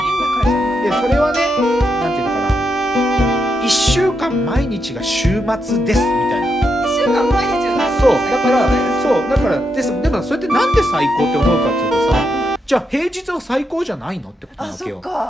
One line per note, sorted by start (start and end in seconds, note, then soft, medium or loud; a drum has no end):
0.00 0.38 D3 medium
0.00 0.18 C4 medium
0.00 0.41 F#4 medium
0.00 0.44 D6 loud
0.19 0.41 C4 medium
0.43 1.08 G2 medium
0.43 1.11 B3 medium
0.43 1.11 D4 medium
0.43 3.18 F4 medium
0.43 0.89 A#5 medium
0.43 kick medium
0.91 0.98 D5 medium
0.91 0.99 E5 medium
0.91 1.15 G5 medium
1.12 1.76 G2 medium
1.12 1.34 B3 medium
1.12 1.39 F5 medium
1.12 kick medium
1.34 2.24 D4 soft
1.34 1.59 D5 medium
1.57 2.93 B3 soft
1.62 1.85 A#4 medium
1.80 2.45 G2 medium
1.80 2.04 G4 medium
1.80 kick medium
2.03 2.29 F4 medium
2.25 3.16 D4 medium
2.25 4.30 G4 loud
2.50 3.14 G2 medium
2.50 kick medium
2.95 3.16 B3 medium
3.17 3.82 C3 medium
3.17 4.29 A#3 medium
3.17 3.87 C4 medium
3.17 4.99 E4 medium
3.17 kick medium
3.87 4.52 C3 medium
3.87 5.92 C4 medium
3.87 kick medium
4.30 5.67 A#3 medium
4.55 5.20 C3 medium
4.55 kick medium
5.00 5.94 E4 medium
5.24 5.89 C3 medium
5.24 kick medium
5.68 5.91 A#3 medium
5.93 6.58 G2 medium
5.93 7.05 B3 medium
5.93 6.62 D4 medium
5.93 8.67 F4 medium
5.93 6.45 A#5 loud
5.93 kick medium
6.44 6.65 G5 medium
6.61 7.26 G2 medium
6.61 7.74 D4 medium
6.61 6.86 F5 loud
6.61 kick medium
6.85 7.06 D5 medium
7.06 8.43 B3 medium
7.06 7.33 A#4 medium
7.30 7.95 G2 medium
7.30 7.55 G4 loud
7.30 kick medium
7.54 7.77 F4 medium
7.75 8.66 D4 medium
7.75 7.85 D4 medium
7.75 7.86 E4 medium
7.75 9.80 G4 loud
7.99 8.64 G2 medium
7.99 kick medium
8.44 8.66 B3 medium
8.68 9.33 G2 medium
8.68 9.81 B3 medium
8.68 9.38 D4 medium
8.68 10.50 F4 medium
8.68 kick medium
9.36 10.02 G2 medium
9.36 11.41 D4 medium
9.36 kick medium
9.83 11.17 B3 medium
10.05 10.70 G2 medium
10.05 kick medium
10.51 11.42 F4 medium
10.51 10.96 D6 loud
10.74 11.39 G2 medium
10.74 kick medium
10.99 11.22 A#5 loud
11.18 11.41 B3 medium
11.18 11.43 G5 medium
11.42 12.08 C3 medium
11.42 12.56 A#3 medium
11.42 12.12 C4 medium
11.42 12.56 E4 medium
11.42 11.68 D5 medium
11.42 kick medium
11.67 11.89 C5 medium
11.91 12.13 A#4 medium
12.11 12.56 C3 medium
12.11 12.56 C4 medium
12.11 12.22 D4 medium
12.11 12.20 E4 medium
12.11 12.56 G4 loud
12.11 kick medium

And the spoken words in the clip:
変な会社。でそれはねなんていうのかな。1週間毎日が週末ですみたいな一週間毎日そうだからそうだからですでもそれってなんで最高って思うかっていうとさ、うん。うんじゃあ平日は最高じゃないのってことなあわけよ。